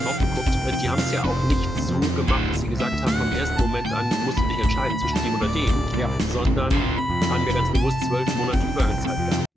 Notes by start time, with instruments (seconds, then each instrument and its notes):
Already playing: overdriven electric guitar F2 C3, harmonica F5
0.19 picked electric bass F1, overdriven electric guitar F2 C3, harmonica G5, kick
0.34 snare
0.47 picked electric bass F1, overdriven electric guitar F2 C3, kick, closed hi-hat
0.60 picked electric bass C2
0.73 overdriven electric guitar F2 C3
0.85 picked electric bass F2
0.95 overdriven electric guitar F2 C3, harmonica F5, snare, closed hi-hat
1.23 picked electric bass F1, overdriven electric guitar F2 C3, harmonica C5
1.50 overdriven electric guitar F2 C3, kick, closed hi-hat
1.76 picked electric bass D2, overdriven electric guitar F2 C3
1.88 picked electric bass F2
2.02 picked electric bass F2, overdriven electric guitar F2 C3, snare, closed hi-hat
2.28 picked electric bass D1, overdriven electric guitar D2 A2 D3, kick
2.54 overdriven electric guitar D2 A2, closed hi-hat
2.67 picked electric bass C2
2.79 overdriven electric guitar D2 A2, harmonica E5
2.93 picked electric bass D2
3.07 overdriven electric guitar D2 A2, harmonica F#5, snare, closed hi-hat
3.32 picked electric bass D1, overdriven electric guitar D2 A2, snare
3.58 overdriven electric guitar D2 A2, harmonica A5, kick, closed hi-hat
3.85 overdriven electric guitar D2 A2, harmonica A5
4.11 overdriven electric guitar D2 A2, snare, closed hi-hat
4.37 picked electric bass D1, overdriven electric guitar D2 A2, harmonica B5, kick
4.63 picked electric bass D1, overdriven electric guitar D2 A2, kick, closed hi-hat
4.76 picked electric bass A1
4.90 overdriven electric guitar D2 A2
5.03 picked electric bass D2
5.15 overdriven electric guitar D2 A2, harmonica A5, snare, closed hi-hat
5.42 picked electric bass D1, overdriven electric guitar D2 A2, harmonica D5
5.67 overdriven electric guitar D2 A2, kick, closed hi-hat
5.92 picked electric bass C2, overdriven electric guitar D2 A2
6.19 picked electric bass D1, overdriven electric guitar D2 A2, snare, closed hi-hat
6.45 picked electric bass E1, overdriven electric guitar D2 A2, kick
6.71 picked electric bass F1, overdriven electric guitar F2 C3 F3, kick, closed hi-hat
6.84 picked electric bass D1
6.97 overdriven electric guitar F2 C3, harmonica B5
7.09 picked electric bass F2
7.22 overdriven electric guitar F2 C3, snare, closed hi-hat
7.48 picked electric bass F1, overdriven electric guitar F2 C3, snare
7.74 overdriven electric guitar F2 C3, harmonica A5, kick, closed hi-hat
8.02 overdriven electric guitar F2 C3
8.27 overdriven electric guitar F2 C3, snare, closed hi-hat
8.53 picked electric bass F1, overdriven electric guitar F2 C3, harmonica G5, kick
8.80 picked electric bass F1, overdriven electric guitar F2 C3, kick, closed hi-hat
8.93 picked electric bass C2
9.05 overdriven electric guitar F2 C3, harmonica G5
9.18 picked electric bass F2
9.32 overdriven electric guitar F2 C3, snare, closed hi-hat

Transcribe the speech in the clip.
drauf geguckt. Äh, die haben es ja auch nicht so gemacht, dass sie gesagt haben, vom ersten Moment an musst du dich entscheiden zwischen dem oder dem, ja. sondern haben ja ganz bewusst zwölf Monate Übergangszeit gehabt.